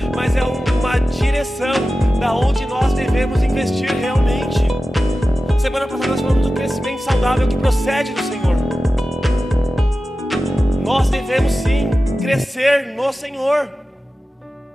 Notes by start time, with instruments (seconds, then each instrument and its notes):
Already playing: tuba E1, marimba B3 D#4 F#4 G#4, clean electric guitar G#4
0.00 shaker
0.13 cross-stick, shaker
0.27 kick, cross-stick, shaker
0.40 clean electric guitar B4, shaker
0.54 shaker
0.67 tuba G#1, marimba B3 D#4 F#4 G#4, clean electric guitar B4, kick, cross-stick, clap, open hi-hat, shaker
0.81 shaker
0.94 tuba E1, kick, cross-stick, shaker
1.07 shaker
1.21 clean electric guitar G#4, kick, cross-stick, shaker
1.35 shaker
1.47 shaker
1.61 marimba B3 D#4 F#4 G#4, shaker
1.74 tuba F#1, marimba A3 C#4 E4 G#4, clean electric guitar F#4, clap, open hi-hat, shaker
1.88 clean electric guitar G#4, shaker
2.01 marimba A3 C#4 E4 G#4, kick, shaker
2.15 shaker
2.28 shaker
2.42 kick, cross-stick, shaker
2.55 clean electric guitar A4, shaker
2.69 shaker
2.81 tuba F#1, marimba A3 C#4 E4 G#4, clean electric guitar F#4, kick, cross-stick, open hi-hat, shaker
2.95 shaker
3.08 marimba A3 C#4 E4 G#4, kick, cross-stick, shaker
3.22 shaker
3.35 tuba A1, kick, cross-stick, shaker
3.49 tuba F#1, marimba A3 C#4 E4 G#4, shaker
3.62 tuba F#2, shaker
3.76 shaker
3.88 tuba F#1, marimba A3 C#4 E4 G#4, clean electric guitar F#4, clap, shaker
4.03 clean electric guitar G#4, shaker
4.15 tuba E1, marimba B3 D#4 F#4 G#4, kick, shaker
4.29 shaker
4.42 cross-stick, shaker
4.56 kick, cross-stick, shaker
4.69 clean electric guitar B4, shaker
4.83 shaker
4.96 tuba G#1, marimba B3 D#4 F#4 G#4, clean electric guitar B4, kick, cross-stick, clap, open hi-hat, shaker
5.09 shaker
5.22 tuba E1, kick, cross-stick, shaker
5.36 shaker
5.49 clean electric guitar G#4, kick, cross-stick, shaker
5.63 shaker
5.76 shaker
5.90 marimba B3 D#4 F#4 G#4, shaker
6.03 tuba F#1, marimba A3 C#4 E4 G#4, clean electric guitar F#4, clap, open hi-hat, shaker
6.17 clean electric guitar A4, shaker
6.30 marimba A3 C#4 E4 A4, kick, shaker
6.43 shaker
6.56 cross-stick, shaker
6.71 cross-stick, shaker
6.83 clean electric guitar B4, shaker
6.97 shaker
7.10 tuba A1, marimba A3 C#4 E4 G#4, clean electric guitar B4, kick, cross-stick, clap, open hi-hat, shaker
7.24 shaker
7.37 tuba F#1, marimba A3 C#4 E4 G#4, kick, cross-stick, shaker
7.50 shaker
7.64 clean electric guitar A4, kick, cross-stick, shaker
7.77 marimba A3 C#4 E4 G#4, shaker
7.90 shaker
8.05 shaker
8.17 marimba A3 C#4 E4 G#4, clean electric guitar F#4, clap, open hi-hat, shaker
8.31 clean electric guitar G#4, shaker
8.44 tuba E1, marimba B3 D#4 F#4 G#4, kick, shaker
8.58 shaker
8.71 cross-stick, shaker
8.85 kick, cross-stick, shaker
8.98 clean electric guitar B4, shaker
9.12 shaker
9.24 tuba G#1, marimba B3 D#4 F#4 G#4, clean electric guitar B4, kick, cross-stick, clap, open hi-hat, shaker
9.38 shaker
9.51 tuba E1, kick, cross-stick, shaker
9.65 shaker
9.78 clean electric guitar G#4, kick, cross-stick, shaker
9.92 shaker
10.05 shaker
10.18 marimba B3 D#4 F#4 G#4, shaker
10.31 tuba F#1, marimba A3 C#4 E4 G#4, clean electric guitar F#4, clap, open hi-hat, shaker
10.45 clean electric guitar G#4, shaker
10.58 marimba A3 C#4 E4 G#4, kick, shaker
10.72 shaker
10.85 shaker
10.99 kick, cross-stick, shaker
11.12 clean electric guitar F#4, shaker
11.26 shaker
11.38 tuba F#1, marimba A3 C#4 E4 G#4, clean electric guitar E4, kick, cross-stick, open hi-hat, shaker
11.52 shaker
11.65 marimba A3 C#4 E4 G#4, kick, cross-stick, shaker
11.79 tuba A1, shaker
11.92 kick, cross-stick, shaker
12.06 tuba F#1, marimba A3 C#4 E4 G#4, shaker
12.19 high tom, shaker
12.33 tuba G#1, mid tom, shaker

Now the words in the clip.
mas é uma direção da onde nós devemos investir realmente. Semana passada nós falamos do crescimento saudável que procede do Senhor. Nós devemos sim crescer no Senhor.